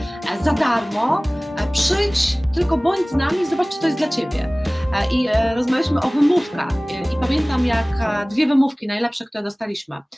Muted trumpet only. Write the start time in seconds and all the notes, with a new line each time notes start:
Already playing: F4
0.92 D#4
1.26 D4
2.64 A#4
3.32 G4
4.00 F4
4.33 D#5
4.68 C5
5.35 A#4
5.69 C5
6.04 G#4
6.72 G4
7.06 C5
7.39 G#4
7.74 G4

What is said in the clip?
e, za darmo. E, przyjdź, tylko bądź z nami, zobacz, czy to jest dla ciebie. I rozmawialiśmy o wymówkach. I pamiętam, jak dwie wymówki najlepsze, które dostaliśmy.